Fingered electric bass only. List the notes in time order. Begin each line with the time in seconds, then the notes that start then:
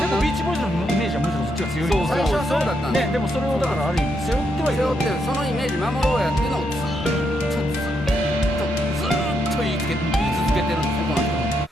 Already playing: D2
0.89 D2
1.92 D2
2.95 D2
3.97 D2
5.00 D2
6.03 D2
7.05 D2
8.09 D2
9.11 D2
10.14 D2
11.17 D2